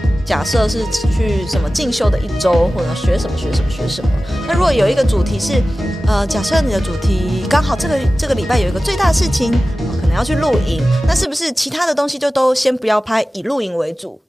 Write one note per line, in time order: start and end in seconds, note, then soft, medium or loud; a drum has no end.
0.00 0.19 F#2 loud
0.00 0.28 E4 medium
0.00 0.29 G#4 medium
0.00 2.02 G#4 medium
0.00 0.29 A#4 medium
0.00 2.00 A#4 medium
0.00 0.29 D#5 medium
0.00 kick loud
0.00 closed hi-hat medium
0.04 shaker medium
0.18 shaker soft
0.28 0.37 F#2 medium
0.28 0.40 E3 medium
0.28 0.40 F#3 medium
0.28 0.40 G#3 medium
0.28 0.40 A#3 medium
0.28 0.40 D#4 medium
0.28 open hi-hat loud
0.41 0.53 E4 medium
0.41 0.54 G#4 medium
0.41 0.54 A#4 medium
0.41 0.54 D#5 medium
0.41 closed hi-hat medium
0.41 shaker medium
0.53 kick loud
0.53 snare loud
0.53 closed hi-hat medium
0.53 shaker medium
0.66 0.74 F#2 medium
0.66 0.77 E3 medium
0.66 0.77 F#3 medium
0.66 0.77 G#3 medium
0.66 0.77 A#3 medium
0.66 0.77 D#4 loud
0.66 muted clean electric guitar stroke soft
0.66 snare soft
0.66 closed hi-hat soft
0.66 shaker soft
0.79 0.94 F#1 loud
0.79 1.49 A#5 loud
0.79 open hi-hat loud
0.92 closed hi-hat medium
0.92 shaker medium
1.03 1.12 D#3 medium
1.03 1.15 E3 loud
1.03 1.15 F#3 medium
1.03 1.15 G#3 medium
1.03 1.15 A#3 medium
1.03 1.15 D#4 loud
1.03 1.28 E4 medium
1.03 1.29 G#4 medium
1.03 1.29 A#4 medium
1.03 1.29 D#5 medium
1.03 kick loud
1.03 closed hi-hat medium
1.03 shaker medium
1.17 1.27 E3 medium
1.17 1.27 F#3 medium
1.17 1.27 G#3 medium
1.17 1.27 A#3 medium
1.17 1.28 F#4 medium
1.17 kick medium
1.17 closed hi-hat soft
1.17 shaker soft
1.29 1.37 C#2 loud
1.29 open hi-hat loud
1.42 1.51 F#2 soft
1.42 closed hi-hat soft
1.42 shaker medium
1.53 1.62 F#2 medium
1.53 1.72 E4 medium
1.53 1.73 G#4 medium
1.53 1.73 A#4 medium
1.53 1.73 D#5 loud
1.53 kick loud
1.53 snare loud
1.53 closed hi-hat medium
1.53 shaker medium
1.67 1.74 F#1 loud
1.67 1.84 E3 medium
1.67 1.84 F#3 medium
1.67 1.84 G#3 medium
1.67 1.84 A#3 medium
1.67 1.84 C#4 medium
1.67 closed hi-hat soft
1.67 shaker soft
1.79 open hi-hat loud
1.91 muted clean electric guitar stroke soft
1.91 closed hi-hat medium
1.91 shaker medium
2.03 2.20 B1 loud
2.03 4.02 B3 medium
2.03 2.22 F#4 loud
2.03 2.23 A#4 loud
2.03 2.23 B4 loud
2.03 4.02 D#5 loud
2.03 2.23 D#5 loud
2.03 4.02 A#5 medium
2.03 kick loud
2.03 closed hi-hat medium
2.03 shaker medium
2.18 shaker soft
2.29 2.37 B1 medium
2.29 2.40 D#3 medium
2.29 2.40 F#3 medium
2.29 2.40 A#3 medium
2.29 2.40 B3 medium
2.29 2.40 D#4 medium
2.29 2.46 D#5 loud
2.29 open hi-hat loud
2.41 2.53 F#4 medium
2.41 2.54 A#4 medium
2.41 2.54 B4 medium
2.41 2.54 C#5 loud
2.41 closed hi-hat soft
2.41 shaker medium
2.53 kick loud
2.53 snare loud
2.53 closed hi-hat medium
2.53 shaker medium
2.66 2.74 B1 medium
2.66 2.77 D#3 medium
2.66 2.77 F#3 medium
2.66 2.77 A#3 medium
2.66 2.77 B3 medium
2.66 2.77 D#4 medium
2.66 muted clean electric guitar stroke soft
2.66 closed hi-hat soft
2.66 shaker soft
2.79 2.95 B2 loud
2.79 3.29 C#5 medium
2.79 finger snap medium
2.79 open hi-hat loud
2.92 closed hi-hat soft
2.92 shaker medium
3.03 3.12 F#1 medium
3.03 3.15 D#3 loud
3.03 3.15 F#3 medium
3.03 3.15 A#3 medium
3.03 3.15 B3 medium
3.03 3.15 D#4 loud
3.03 3.28 F#4 medium
3.03 3.29 A#4 medium
3.03 3.29 B4 medium
3.03 3.29 D#5 medium
3.03 kick loud
3.03 closed hi-hat medium
3.03 shaker medium
3.17 3.27 D#3 medium
3.17 3.27 F#3 medium
3.17 3.27 A#3 medium
3.17 3.27 B3 medium
3.17 3.27 G#4 loud
3.17 closed hi-hat soft
3.17 shaker soft
3.29 3.37 D#2 loud
3.29 open hi-hat loud
3.41 3.71 B1 medium
3.41 3.76 D#3 medium
3.41 3.76 F#3 medium
3.41 3.76 B3 medium
3.41 3.76 D#4 loud
3.41 closed hi-hat soft
3.41 shaker medium
3.53 3.72 F#4 medium
3.53 3.73 A#4 medium
3.53 3.73 B4 medium
3.53 3.73 D#5 medium
3.53 kick loud
3.53 snare loud
3.53 closed hi-hat medium
3.53 shaker medium
3.67 closed hi-hat soft
3.67 shaker soft
3.78 3.87 B2 medium
3.78 3.90 D#3 medium
3.78 3.90 F#3 medium
3.78 3.90 A#3 medium
3.78 3.90 B3 medium
3.78 3.90 D#4 loud
3.78 open hi-hat loud
3.91 muted clean electric guitar stroke soft
3.91 closed hi-hat medium
3.91 shaker medium
4.03 4.20 C#2 loud
4.03 5.77 C#4 medium
4.03 4.22 E4 loud
4.03 5.77 E4 loud
4.03 4.23 G#4 loud
4.03 4.23 B4 loud
4.03 5.77 B4 medium
4.03 4.23 C#5 loud
4.03 kick loud
4.03 closed hi-hat medium
4.03 shaker medium
4.18 shaker soft
4.28 4.37 C#2 medium
4.28 4.40 E3 medium
4.28 4.40 G#3 medium
4.28 4.40 B3 medium
4.28 4.40 C#4 medium
4.28 4.40 E4 medium
4.28 4.99 D#5 loud
4.28 open hi-hat loud
4.41 4.53 E4 medium
4.41 4.54 G#4 medium
4.41 4.54 B4 medium
4.41 4.54 C#5 loud
4.41 closed hi-hat medium
4.41 shaker medium
4.53 kick loud
4.53 snare loud
4.53 closed hi-hat medium
4.53 shaker medium
4.66 4.74 C#2 medium
4.66 4.77 E3 medium
4.66 4.77 G#3 medium
4.66 4.77 B3 medium
4.66 4.77 C#4 medium
4.66 4.77 E4 loud
4.66 muted clean electric guitar stroke soft
4.66 closed hi-hat soft
4.66 shaker soft
4.79 4.94 C#3 loud
4.79 open hi-hat loud
4.92 closed hi-hat medium
4.92 shaker medium
5.03 5.12 A#2 medium
5.03 5.15 E3 medium
5.03 5.15 G#3 medium
5.03 5.15 B3 medium
5.03 5.15 C#4 medium
5.03 5.28 E4 medium
5.03 5.15 E4 loud
5.03 5.29 G#4 medium
5.03 5.29 B4 medium
5.03 5.29 C#5 medium
5.03 kick loud
5.03 closed hi-hat medium
5.03 shaker medium
5.17 5.27 E3 medium
5.17 5.27 G#3 medium
5.17 5.27 B3 medium
5.17 5.27 C#4 medium
5.17 5.27 G#4 medium
5.17 kick medium
5.17 closed hi-hat soft
5.17 shaker soft
5.29 5.37 G#2 medium
5.29 open hi-hat loud
5.42 5.76 E3 medium
5.42 5.76 G#3 medium
5.42 5.76 B3 medium
5.42 5.76 C#4 medium
5.42 5.76 E4 loud
5.42 closed hi-hat medium
5.42 shaker medium
5.53 5.72 E4 medium
5.53 5.73 G#4 medium
5.53 5.73 B4 medium
5.53 5.73 E5 loud
5.53 kick loud
5.53 snare loud
5.53 closed hi-hat medium
5.53 shaker medium
5.67 closed hi-hat soft
5.67 shaker soft
5.78 5.87 F#2 medium
5.78 5.90 E3 loud
5.78 5.90 F#3 medium
5.78 5.90 G#3 medium
5.78 5.90 A#3 medium
5.78 5.90 D#4 loud
5.78 6.28 E4 medium
5.78 6.29 G#4 medium
5.78 10.00 G#4 medium
5.78 6.29 A#4 medium
5.78 10.00 A#4 medium
5.78 6.29 D#5 loud
5.78 open hi-hat loud
5.92 closed hi-hat medium
5.92 shaker medium
6.04 6.20 F#2 loud
6.04 kick loud
6.04 closed hi-hat medium
6.04 shaker medium
6.18 shaker soft
6.28 6.37 F#2 medium
6.28 6.40 E3 medium
6.28 6.40 F#3 medium
6.28 6.40 G#3 medium
6.28 6.40 A#3 medium
6.28 6.40 D#4 loud
6.28 6.46 D#5 loud
6.28 open hi-hat medium
6.41 6.53 E4 medium
6.41 6.54 G#4 medium
6.41 6.54 A#4 medium
6.41 6.54 D#5 medium
6.41 closed hi-hat medium
6.41 shaker medium
6.53 kick loud
6.53 snare loud
6.53 closed hi-hat medium
6.53 shaker medium
6.66 6.74 F#2 medium
6.66 6.77 E3 medium
6.66 6.77 F#3 medium
6.66 6.77 G#3 medium
6.66 6.77 A#3 medium
6.66 6.77 D#4 loud
6.66 muted clean electric guitar stroke soft
6.66 closed hi-hat soft
6.66 shaker soft
6.79 6.94 F#1 loud
6.79 6.96 D#5 loud
6.79 finger snap medium
6.79 open hi-hat loud
6.92 closed hi-hat medium
6.92 shaker medium
7.03 7.12 E2 medium
7.03 7.15 E3 loud
7.03 7.15 F#3 medium
7.03 7.15 G#3 medium
7.03 7.15 A#3 medium
7.03 7.15 D#4 loud
7.03 7.28 E4 medium
7.03 7.29 G#4 medium
7.03 7.29 A#4 medium
7.03 7.29 D#5 loud
7.03 kick loud
7.03 closed hi-hat medium
7.03 shaker medium
7.16 7.27 E3 medium
7.16 7.27 F#3 medium
7.16 7.27 G#3 medium
7.16 7.27 A#3 medium
7.16 7.27 F#4 medium
7.16 closed hi-hat soft
7.16 shaker soft
7.29 7.37 A#2 loud
7.29 open hi-hat medium
7.42 7.71 F#2 loud
7.42 7.76 E3 medium
7.42 7.76 F#3 medium
7.42 7.76 G#3 medium
7.42 7.76 A#3 medium
7.42 7.76 D#5 loud
7.42 closed hi-hat medium
7.42 shaker medium
7.53 7.73 E4 medium
7.53 7.73 G#4 medium
7.53 7.73 A#4 medium
7.53 7.74 D#5 loud
7.53 kick loud
7.53 snare loud
7.53 closed hi-hat medium
7.53 shaker medium
7.67 7.83 G#5 medium
7.67 closed hi-hat soft
7.67 shaker soft
7.78 7.87 F#1 medium
7.78 7.90 E3 medium
7.78 7.90 F#3 medium
7.78 7.90 G#3 medium
7.78 7.90 A#3 medium
7.78 7.90 D#4 loud
7.78 8.28 E4 medium
7.78 8.29 G#4 medium
7.78 8.29 A#4 medium
7.78 8.29 D#5 loud
7.78 open hi-hat loud
7.92 closed hi-hat medium
7.92 shaker medium
8.04 8.20 F#2 loud
8.04 kick loud
8.04 closed hi-hat medium
8.04 shaker medium
8.17 closed hi-hat soft
8.17 shaker soft
8.29 8.37 F#2 medium
8.29 8.40 E3 medium
8.29 8.40 F#3 medium
8.29 8.40 G#3 medium
8.29 8.40 A#3 medium
8.29 8.40 D#4 loud
8.29 open hi-hat loud
8.41 8.53 E4 medium
8.41 8.54 G#4 medium
8.41 8.54 A#4 medium
8.41 8.54 D#5 loud
8.41 closed hi-hat medium
8.41 shaker medium
8.53 kick loud
8.53 snare loud
8.53 closed hi-hat medium
8.53 shaker medium
8.66 8.74 F#2 medium
8.66 8.77 E3 medium
8.66 8.77 F#3 medium
8.66 8.77 G#3 medium
8.66 8.77 A#3 medium
8.66 8.77 D#4 loud
8.66 muted clean electric guitar stroke soft
8.66 snare soft
8.66 closed hi-hat soft
8.66 shaker soft
8.79 8.94 F#1 loud
8.79 9.49 A#5 loud
8.79 open hi-hat loud
8.92 closed hi-hat medium
8.92 shaker medium
9.03 9.12 D#3 medium
9.03 9.15 E3 medium
9.03 9.15 F#3 medium
9.03 9.15 G#3 medium
9.03 9.15 A#3 medium
9.03 9.15 D#4 loud
9.03 9.28 E4 medium
9.03 9.29 G#4 medium
9.03 9.29 A#4 medium
9.03 9.29 D#5 medium
9.03 kick loud
9.03 closed hi-hat medium
9.03 shaker medium
9.17 9.27 E3 medium
9.17 9.27 F#3 medium
9.17 9.27 G#3 medium
9.17 9.27 A#3 medium
9.17 9.27 F#4 medium
9.17 kick medium
9.17 closed hi-hat soft
9.17 shaker soft
9.29 9.37 C#2 medium
9.29 open hi-hat loud
9.42 9.76 E3 medium
9.42 9.76 F#3 medium
9.42 9.76 G#3 medium
9.42 9.76 A#3 medium
9.42 9.76 D#5 loud
9.42 closed hi-hat medium
9.42 shaker medium
9.53 9.72 E4 medium
9.53 9.73 G#4 medium
9.53 9.73 A#4 medium
9.53 9.73 D#5 medium
9.53 kick loud
9.53 snare loud
9.53 closed hi-hat medium
9.53 shaker medium
9.67 closed hi-hat soft
9.67 shaker soft
9.78 9.87 A#2 loud
9.78 9.90 E3 medium
9.78 9.90 F#3 medium
9.78 9.90 G#3 medium
9.78 9.90 A#3 medium
9.78 9.90 D#4 loud
9.78 open hi-hat loud
9.91 9.99 E2 medium
9.91 muted clean electric guitar stroke soft
9.91 closed hi-hat medium
9.91 shaker medium
10.03 10.20 B1 loud
10.03 11.25 B3 medium
10.03 10.23 F#4 loud
10.03 10.23 A#4 loud
10.03 10.23 B4 loud
10.03 11.25 D#5 medium
10.03 10.23 D#5 loud
10.03 11.25 A#5 medium
10.03 kick loud
10.03 closed hi-hat medium
10.03 shaker medium
10.18 shaker soft
10.28 10.37 B1 medium
10.28 10.40 D#3 medium
10.28 10.40 F#3 medium
10.28 10.40 A#3 medium
10.28 10.40 B3 medium
10.28 10.40 D#4 medium
10.28 10.46 D#5 loud
10.28 open hi-hat loud
10.41 10.53 F#4 medium
10.41 10.54 A#4 medium
10.41 10.54 B4 medium
10.41 10.54 D#5 medium
10.41 closed hi-hat medium
10.41 shaker medium
10.53 kick loud
10.53 snare loud
10.53 closed hi-hat medium
10.53 shaker medium
10.66 10.74 B1 medium
10.66 10.77 D#3 medium
10.66 10.77 F#3 medium
10.66 10.77 A#3 medium
10.66 10.77 B3 medium
10.66 10.78 D#4 medium
10.66 muted clean electric guitar stroke soft
10.66 closed hi-hat soft
10.66 shaker soft
10.79 10.95 B2 loud
10.79 11.25 C#5 loud
10.79 finger snap medium
10.79 open hi-hat loud
10.92 closed hi-hat medium
10.92 shaker medium
11.03 11.12 F#1 medium
11.03 11.15 D#3 loud
11.03 11.15 F#3 medium
11.03 11.15 A#3 medium
11.03 11.15 B3 medium
11.03 11.15 D#4 loud
11.03 11.25 F#4 medium
11.03 11.25 A#4 medium
11.03 11.25 B4 medium
11.03 11.25 D#5 loud
11.03 kick loud
11.03 closed hi-hat medium
11.03 shaker medium
11.17 11.25 D#3 medium
11.17 11.25 F#3 medium
11.17 11.25 A#3 medium
11.17 11.25 B3 medium
11.17 11.25 G#4 medium
11.17 closed hi-hat soft
11.17 shaker soft